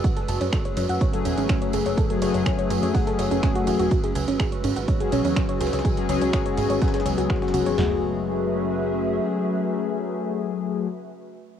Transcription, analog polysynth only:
\new Staff \with { instrumentName = "Analog polysynth" } { \time 4/4 \key fis \minor \tempo 4 = 124 r2 r16 <fis a gis'>4.~ <fis a gis'>16~ | <fis a gis'>16 <fis a gis'>16 <fis a gis'>2.~ <fis a gis'>8 | r2 r16 <fis cis' gis'>4.~ <fis cis' gis'>16~ | <fis cis' gis'>16 <fis cis' gis'>16 <fis cis' gis'>2.~ <fis cis' gis'>8 |
<fis a gis'>1~ | <fis a gis'>1 | }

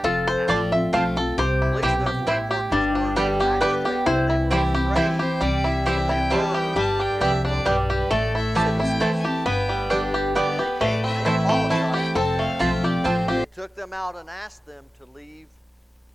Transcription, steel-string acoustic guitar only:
\new Staff \with { instrumentName = "Steel-string acoustic guitar" } { \time 3/4 \key c \major \tempo 4 = 134 << { r4 <f a c' f'>8 <c' f'>8 <f a c' f'>8 <c' f'>8 | r2. | r4 <d g b g'>8 <b g'>8 <d g b g'>8 <b g'>8 | r4 <e g c' e'>8 <c' e'>8 <e g c' e'>8 <c' e'>8 |
r4 <e g c' e'>8 <c' e'>8 <e g c' e'>4 | r2. | r4 <e a c' e'>8 <c' e'>8 <e a c' e'>8 <c' e'>8 | r4 <d g b g'>4 <d g b g'>8 <b g'>8 |
r4 <e a c' e'>8 <c' e'>8 <e a c' e'>4 | r4 <f a c' f'>8 <c' f'>8 <f a c' f'>8 <c' f'>8 | } \\ { f,2 r4 | c4 b,4 a,4 | g,2 r4 | c2 r4 |
c2 r4 | g,4 f,4 g,4 | a,2 r4 | g,2 r4 |
a,2 r4 | f,2 r4 | } >> }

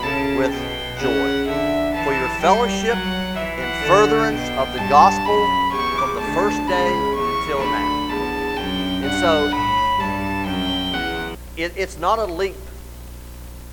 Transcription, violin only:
\new Staff \with { instrumentName = "Violin" } { \time 4/4 \key d \major \tempo 4 = 63 a''8 g''8 fis''8 e''8 a''8 g''8 fis''8 e''16 fis''16~ | fis''8 g''8 a''8 b''8 cis'''16 d'''16 a''8 b''8 cis'''8 | b''8 a''8 g''8 fis''8 b''8 a''8 g''8 fis''16 r16 | }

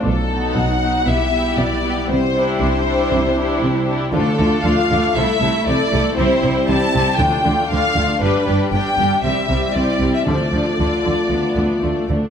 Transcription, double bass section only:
\new Staff \with { instrumentName = "Double bass section" } { \clef bass \time 4/4 \key d \dorian \tempo 4 = 118 b,,4 b,,4 b,,4 b,,4 | c,4 c,4 c,4 c,4 | d,8 d,8 d,8 d,8 c,8 c,8 c,8 c,8 | c,8 c,8 c,8 c,8 d,8 d,8 d,8 d,8 |
g,,8 g,,8 g,,8 g,,8 c,8 c,8 c,8 c,8 | d,8 d,8 d,8 d,8 d,8 d,8 d,8 d,8 | }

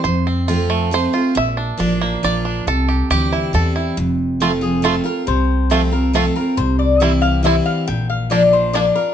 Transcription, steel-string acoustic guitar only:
\new Staff \with { instrumentName = "Steel-string acoustic guitar" } { \time 3/4 \key f \major \tempo 4 = 138 << { r4 <f a c' f'>4 <f a c' f'>8 <c' f'>8 | r4 <f bes d' f'>4 <f bes d' f'>4 | r4 <e g c' e'>4 <e g c' e'>4 | r4 <f a c' f'>8 <c' f'>8 <f a c' f'>8 <c' f'>8 |
r4 <f a c' f'>8 <c' f'>8 <f a c' f'>8 <c' f'>8 | r4 <e g c' e'>4 <e g c' e'>4 | r4 <f bes d' f'>4 <f bes d' f'>8 <d' f'>8 | } \\ { f,2 r4 | bes,2 r4 | c2 r4 | f,2 r4 |
c2 r4 | c2 r4 | bes,2 r4 | } >> }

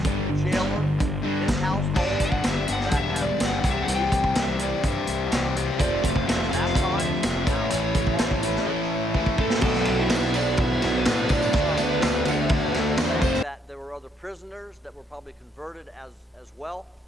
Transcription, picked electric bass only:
\new Staff \with { instrumentName = "Picked electric bass" } { \clef bass \time 4/4 \key g \major \tempo 4 = 125 g,,4 g,,8 g,,8 g,,8 g,8 g,,8 g,,8 | g,,8 g,,8 g,,8 g,,8 e,,4 g,,8 c,8 | c,8 c,8 c,4 g,8 c,8 c,4 | f,,8 f,,8 f,,8 f,,8 d,4 f,,8 a,,8 |
a,,8 a,,8 a,,4 r2 | b,,8 b,,8 b,,4 b,,8 b,,8 a,4 | d,8 d,8 d,8 d,8 d,8 d,8 e,8 f,,8 | }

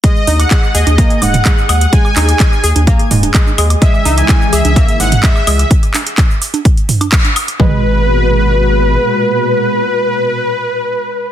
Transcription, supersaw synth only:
\new Staff \with { instrumentName = "Supersaw synth" } { \time 4/4 \key gis \minor \tempo 4 = 127 dis''8. fis''8. dis''4 fis''4 fis''8 | gis''8 gis''4 r2 r8 | e''8. gis''8. e''4 fis''8 e''4 | r1 |
b'1~ | b'1 | }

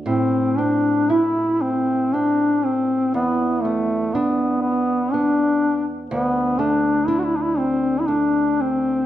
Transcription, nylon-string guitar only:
\new Staff \with { instrumentName = "Nylon-string guitar" } { \time 3/4 \key a \minor \tempo 4 = 60 a,8 c'8 e'4 c'4 | e,8 b8 d'4 b4 | d,8 a8 d'4 a4 | }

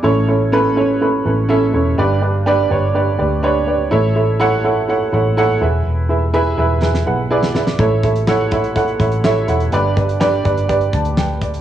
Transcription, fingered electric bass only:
\new Staff \with { instrumentName = "Fingered electric bass" } { \clef bass \time 4/4 \key a \major \tempo 4 = 124 a,,2~ a,,8 a,,4 e,,8 | g,,4. g,,4 d,4. | a,,2~ a,,8 a,,4 e,,8 | e,,4. e,,4 b,,4. |
a,,2~ a,,8 a,,4 e,,8 | g,,4. g,,4 d,4. | }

